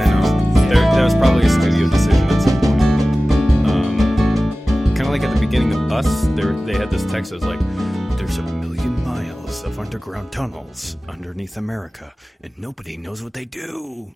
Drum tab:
CC |----------------|x---------------|----------------|----------------|
RD |x-xxx-xxx-xx----|--xxx-xxx-xxx-xx|x-xxx-xxx-xxx-xx|x-xxx-xxx-xxx-xx|
SD |-r-r-r-r-r-roooo|-r-r-r-r-r-r-r-r|-r-r-r-r-r-r-r-r|-r-r-r-r-r-r-r-r|
BD |o--oo--oo--oo---|o--oo--oo--oo--o|o--oo--oo--oo--o|o--oo--oo--oo--o|

CC |----------------|
RD |x-xxx-xxx-xxx-xx|
SD |-r-r-r-r-r-r-r-r|
BD |o--oo--oo--oo--o|